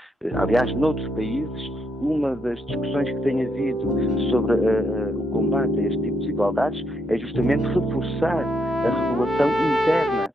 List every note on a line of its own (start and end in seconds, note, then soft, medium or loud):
0.31 3.85 C2 soft
0.31 2.67 C3 soft
0.31 2.70 D4 soft
0.36 3.87 E4 soft
2.68 3.85 C3 soft
2.68 3.84 G3 soft
2.68 3.86 C4 soft
2.68 3.87 D4 soft
2.68 3.15 D5 soft
2.99 3.53 C5 soft
3.28 3.73 B4 soft
3.59 4.03 G4 soft
3.83 7.37 C#2 soft
3.83 7.38 C#3 soft
3.83 7.39 G3 soft
3.87 7.39 C4 soft
3.87 7.40 D#4 soft
3.87 5.33 F4 soft
5.33 7.39 D#3 soft
5.33 7.39 G#3 soft
5.33 7.40 C#4 soft
5.33 7.40 F4 soft
5.33 7.41 G4 soft
7.34 10.26 C2 soft
7.34 8.84 C3 soft
7.40 10.26 A3 soft
7.40 8.87 D4 soft
7.45 10.26 E4 soft
8.32 9.24 E4 medium
8.85 10.26 C3 soft
8.85 10.26 G3 soft
8.85 10.26 C4 soft
8.85 10.26 D4 soft
9.22 10.10 A4 medium
10.08 10.26 G4 medium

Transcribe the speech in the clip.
Eh, aliás, noutros países, uma das discussões que tem havido sobre uh, uh, o combate a este tipo de desigualdades é justamente reforçar a regulação interna